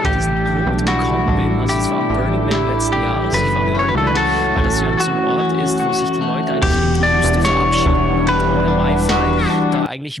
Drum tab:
CC |--------|--------|x-------|
RD |--------|--------|x-x-x-x-|
HH |x-x-x-x-|x-x-----|--------|
TB |--------|--------|--x---x-|
SD |--o---o-|--o-----|--o---o-|
BD |o--o----|---o----|o--o----|